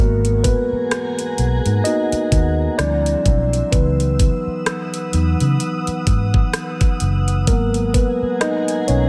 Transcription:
Already playing: G#1 G#3 G#4 A#4 F#5 G#5 A#5
0.00 A#3 B3 F#4
0.25 closed hi-hat
0.44 B3 B4, kick, closed hi-hat
0.72 muted fingered electric bass stroke
0.91 cross-stick, closed hi-hat
1.19 closed hi-hat
1.38 B1, closed hi-hat
1.66 G#2, closed hi-hat
1.84 A#3 B3 D#4 F#4 D#5, closed hi-hat
2.12 muted fingered electric bass stroke, closed hi-hat
2.32 D#2, kick, closed hi-hat
2.78 D2 F3 G3 C4 D4 E4 D5 E6, cross-stick, closed hi-hat
3.06 closed hi-hat
3.26 B1, kick, closed hi-hat
3.53 closed hi-hat
3.72 C#2 E3 F#3 B3 D#4 B4 F#5 D#6, kick, closed hi-hat
4.00 closed hi-hat
4.19 kick, closed hi-hat
4.47 muted fingered electric bass stroke
4.66 cross-stick, closed hi-hat
4.94 closed hi-hat
5.13 E2 E3 F#3 B3 D#4, closed hi-hat
5.40 C#3, closed hi-hat
5.60 closed hi-hat
5.87 muted fingered electric bass stroke, closed hi-hat
6.07 G#2, kick, closed hi-hat
6.34 kick
6.53 cross-stick, closed hi-hat
6.81 kick, closed hi-hat
7.00 F#1, closed hi-hat
7.28 closed hi-hat
7.47 G#1 F#3 G#3 A#3 B3 G#4 A#4 G#5 A#5, kick, closed hi-hat
7.74 closed hi-hat
7.94 B3 B4, kick, closed hi-hat
8.22 muted fingered electric bass stroke
8.41 D#4 D#5, cross-stick, closed hi-hat
8.68 closed hi-hat
8.88 B1 C#4 C#5, closed hi-hat

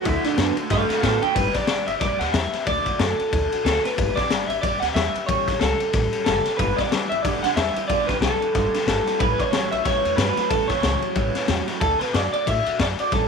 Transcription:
0.05 D2 D3 A3 D4 E4 F#4 A4, kick, ride
0.23 D3 A3 D4 F#4 A4, muted upright bass stroke, snare, ride
0.37 F#2 D3 A3 B3 D4 F#4 A4, snare, ride
0.56 D3 A3 D4 F#4 A4, muted upright bass stroke, ride
0.70 G2 D3 A3 D4 F#4 A4 F5, kick, snare, ride
0.89 D3 A3 D4 F#4 A4 F5, muted upright bass stroke, snare, ride
1.02 A2 D3 A3 B3 D4 F#4 A4 F5, kick, snare, ride
1.22 D3 A3 D4 F#4 A4 G5, muted upright bass stroke, ride
1.35 G1 G3 D4 G4 B4, kick, ride
1.54 D4 G4 B4 D5, kick, snare, ride
1.67 G1 G3 D4 G4 B4, snare, ride
1.87 G1 D4 G4 B4 E5, ride
2.00 G1 G3 D4 G4 B4 D5, kick, snare, ride
2.19 D2 D4 G4 B4 F#5, snare, ride
2.33 E2 G3 D4 G4 B4 E5, snare, ride
2.52 D4 G4 B4, snare, ride
2.67 D2 D3 A3 D4 F#4 A4 D5, kick, ride
2.86 D2 D4 F#4 A4, kick, ride
2.99 F#2 D3 A3 D4 F#4 A4, snare, ride
3.18 D4 F#4 A4, muted upright bass stroke, ride
3.31 D2 A3 D4 F#4 A4, kick, ride
3.51 D4 F#4 A4, muted upright bass stroke, ride
3.64 D2 D3 A3 D4 F#4 A4, snare, ride
3.83 D4 F#4 A4 B4, snare, ride
3.97 G1 G3 D4 G4 B4, kick, ride
4.16 D4 G4 B4 D5, kick, snare, ride
4.29 G1 G3 D4 G4 B4, snare, ride
4.47 G1 G4 B4 E5, ride
4.51 D4
4.61 G1 G3 D4 G4 D5, kick, ride
4.66 B4
4.80 D2 G4 B4 F#5, snare, ride
4.85 D4
4.94 E2 G3 D4 G4 B4 E5, snare, ride
5.13 D4 G4 B4, muted upright bass stroke, ride
5.26 A1 A2 E3 G3 C#4 G4 A4 C#5, kick, ride
5.46 A1 G3 C#4 G4 A4, kick, snare, ride
5.60 C#2 A2 E3 G3 C#4 G4 A4, snare, ride
5.79 G3 C#4 G4 A4, muted upright bass stroke, ride
5.92 A1 G3 C#4 G4 A4, kick, snare, ride
6.12 G3 C#4 G4 A4, ride
6.24 F#1 A2 E3 G3 C#4 G4 A4, snare, ride
6.44 G3 C#4 G4 A4, muted upright bass stroke, snare, ride
6.57 G1 G2 D3 G3 D4 G4 B4, kick, ride
6.61 B4
6.76 G2 D3 G4 B4 D5, muted upright bass stroke, kick, snare, ride
6.82 D4
6.91 G1 G2 E3 G3 D4 G4 B4, snare, ride
7.09 G1 G2 E3 G4 B4 E5, ride
7.15 D4
7.22 G1 G2 D3 G3 D4 G4 D5, kick, ride
7.27 B4
7.43 D2 G2 D3 D4 G4 B4 F#5, snare, ride
7.56 E2 G2 E3 G3 D4 G4 B4 E5, snare, ride
7.76 G2 E3 D4 G4 B4, muted upright bass stroke, ride
7.88 G1 G2 D3 G3 D4 G4 D5, kick, ride
7.92 B4
8.07 G1 G2 D3 G4 B4, kick, snare, ride
8.11 D4
8.21 B1 G2 E3 G3 D4 G4 A4 B4, snare, ride
8.40 G2 E3 G4 B4, muted upright bass stroke, ride
8.45 D4
8.55 G1 G2 D3 G3 D4 G4 B4, kick, snare, ride
8.73 G2 D3 G4 B4, muted upright bass stroke, snare, ride
8.77 D4
8.86 G1 G2 E3 G3 D4 G4 A4 B4, snare, ride
9.05 G2 E3 D4 G4 B4, snare, ride
9.19 A1 A2 E3 G3 C#4 E4 A4 B4, kick, ride
9.38 A2 E3 G3 C#4 E4 A4 C#5, kick, ride
9.51 A1 A2 E3 F#3 G3 C#4 E4 A4, snare, ride
9.71 A1 A2 F#3 G3 C#4 E4 A4 E5, ride
9.85 A1 A2 E3 G3 C#4 E4 A4 C#5, kick, snare, ride
10.04 E2 A2 E3 G3 C#4 A4, ride
10.17 G2 A2 E3 F#3 G3 C#4 E4 A4 B4, snare, ride
10.37 A2 F#3 G3 C#4 E4 A4, muted upright bass stroke, snare, ride
10.49 A1 A2 E3 G3 C#4 E4 A4, kick, ride
10.68 A1 A2 E3 E4 A4 C#5, kick, snare, ride
10.72 G3 C#4
10.82 C#2 A2 E3 F#3 G3 C#4 E4 A4, snare, ride
11.01 A2 F#3 G3 C#4 E4 A4, ride
11.15 A1 A2 E3 G3 C#4 E4 A4, kick, ride
11.34 A2 E3 G3 C#4 E4 A4, snare, ride
11.47 E2 A2 E3 F#3 G3 C#4 E4 A4, snare, ride
11.67 A2 F#3 G3 C#4 E4 A4, snare, ride
11.80 D2 D3 A3 D4 F#4 A4, kick, ride
11.99 D4 F#4 A4 B4, snare, ride
12.12 F#2 D3 A3 D4 F#4 A4 D5, snare, ride
12.32 D4 F#4 A4 D5, muted upright bass stroke, ride
12.45 A2 A3 D4 F#4 A4 E5, kick, ride
12.65 D4 F#4 A4, muted upright bass stroke, ride
12.79 F#2 D3 A3 D4 F#4 A4 D5, kick, snare, ride
12.98 D4 F#4 A4 D5, muted upright bass stroke, ride
13.12 A1 A2 E3 G3 C#4 G4 A4, kick, snare, ride

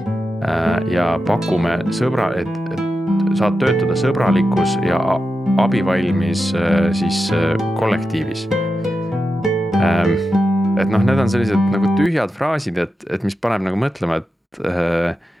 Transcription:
Already playing: G4
0.06 A2
0.66 A3
0.97 C4
1.25 E3 D4
1.42 E4
1.56 C4
1.86 A3 E4
2.18 A4
2.45 E3
2.77 E4
3.07 G3
3.66 B2 A4
3.96 D4
4.26 G3 E4
4.57 G4
4.85 C3
5.46 G3
5.75 C4
6.08 G2 E4
6.38 C4
6.68 G3 E4
7.01 G4
7.29 A2 E4
7.59 G4
7.91 A3
8.21 E4
8.50 E3 C5
8.84 B4
9.12 B2
9.43 A2 A4
9.72 G2 G4
10.04 A4
10.32 G3 G4
10.64 E4
10.94 G2
11.53 G3 D4
11.85 G4

